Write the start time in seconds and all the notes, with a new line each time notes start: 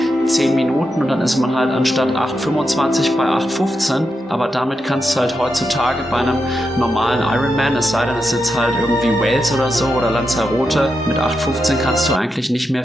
Already playing: C2 G3 C4 E4 G4 C5 E5
0.09 G4
0.39 G3 C5
0.69 G5
0.86 A3 D4 D5
1.01 C5
1.33 C4 G4 C5
1.65 C4
1.98 G2
2.30 C2 G3 E4 E5
2.64 C4
2.97 G4
3.30 C5
3.63 G5
3.95 C5
4.27 G4
4.59 C4
4.73 D4 D5 E5 D6
4.91 G2
5.21 F1 F2 F3 C4 F4 D5 F5 F6
6.12 C4 G4 C5 G5 A5 G6
6.60 A#4
7.03 A1 A2 A4 C5 A5 A6
7.20 A5 C6
7.37 G5 A5
7.50 C5
7.93 A#1 A#2 C4 D4 A#4 A#5 A#6
8.83 D4 D5
9.32 C5
9.50 G4 G5 A5 G6
9.55 G5
9.73 C2 C3 F4 C5 D5 F5 F6
10.19 C4 C5 D5 C6
10.65 D#2 D#3 A#3 D#4 G4 D#5 F5 D#6
10.69 D#5
11.54 D#4 F4 C5 F5 F6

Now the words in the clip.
10 Minuten und dann ist man halt anstatt 8,25 bei 8,15. Aber damit kannst du halt heutzutage bei einem normalen Ironman, es sei denn, es ist jetzt halt irgendwie Wales oder so oder Lanzarote, mit 8,15 kannst du eigentlich nicht mehr